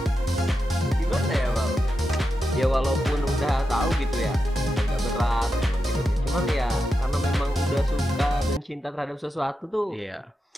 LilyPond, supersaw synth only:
\new Staff \with { instrumentName = "Supersaw synth" } { \time 4/4 \key f \minor \tempo 4 = 140 <f'' aes''>16 c''16 c''16 <f'' aes''>16 c''16 c''16 <f'' aes''>16 c''16 <g'' bes''>16 c''16 <f'' aes''>16 c''16 c''16 <ees'' g''>16 c''16 c''16 | <g' ees''>16 bes'16 bes'16 <g' ees''>16 bes'16 bes'16 <g' ees''>16 bes'16 bes'16 r16 bes'16 bes'16 <g' ees''>16 bes'16 <g' ees''>16 bes'16 | <c'' aes''>16 aes'16 aes'16 <c'' aes''>16 aes'16 aes'16 <c'' aes''>16 aes'16 <g'' bes''>16 aes'16 <c'' aes''>16 aes'16 aes'16 <ees'' g''>16 aes'16 aes'16 | <c'' ees''>16 bes'16 bes'16 <c'' ees''>16 bes'16 bes'16 <c'' ees''>16 bes'16 bes'16 r16 bes'16 bes'16 <bes' des''>16 bes'16 <bes' des''>16 bes'16 |
<f'' aes''>16 c''16 c''16 <f'' aes''>16 c''16 c''16 <f'' aes''>16 c''16 <g'' bes''>16 c''16 <f'' aes''>16 c''16 c''16 <ees'' g''>16 c''16 c''16 | }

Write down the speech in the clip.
Gimana ya, Bal? Ya walaupun udah tahu gitu ya, agak berat memang gitu. Cuman ya karena memang udah suka dan cinta terhadap sesuatu tuh Iya.